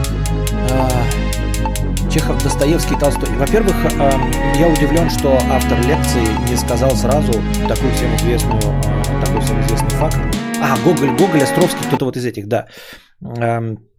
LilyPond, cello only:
\new Staff \with { instrumentName = "Cello" } { \time 4/4 \key ees \phrygian \tempo 4 = 140 r1 | r1 | bes2 des'4. ces'8~ | ces'1 |
aes2 ees4. des8~ | des1 | bes2 des'4. ces'8 | }